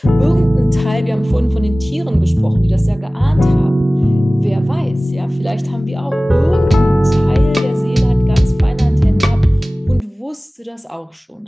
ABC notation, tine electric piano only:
X:1
M:4/4
L:1/16
Q:"Swing 16ths" 1/4=72
K:A
V:1 name="Tine electric piano"
z16 | z12 z [Ac] [GB] [FA]- | [FA] z12 z3 |]
V:2 name="Tine electric piano"
[C,F,B,EA]16 | [C,F,B,EF]16 | [C,F,_B,=B,EA]16 |]